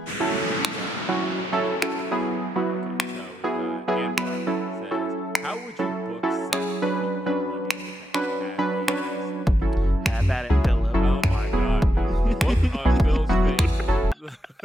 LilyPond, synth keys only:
\new Staff \with { instrumentName = "Synth keys" } { \time 4/4 \key fis \minor \tempo 4 = 102 r16 <fis cis' e' a'>4 r8 <fis cis' e' fis'>8 r16 <fis cis' e' a'>16 r16 <fis cis' e' a'>8 <fis b e' gis'>8 | r16 <fis b e' fis'>4 r8 <fis b e' gis'>8 r16 <fis b e' gis'>16 r16 <fis b e' b'>8 <fis cis' e' a'>8 | r16 <fis cis' e' a'>4 r8 <fis cis' e' a'>8 r16 <fis cis' e' a'>16 r16 <fis cis' e' gis'>8 <fis cis' d' b'>8 | r16 <fis cis' d' b'>4 r8 <fis cis' d' b'>8 r16 <fis cis' d' b'>16 r16 <fis cis' d' b' cis''>4 |
r16 <fis cis' e' a'>4 r8 <fis cis' e' gis'>8 r16 <fis cis' e' a'>16 r16 <fis cis' e' a'>8 <fis b e' gis'>8 | r16 <fis b e' gis'>4 r8 <fis b e' gis'>8 r16 <fis b e' fis'>16 r16 <fis b e' gis'>8 <fis cis' e' a'>8 | }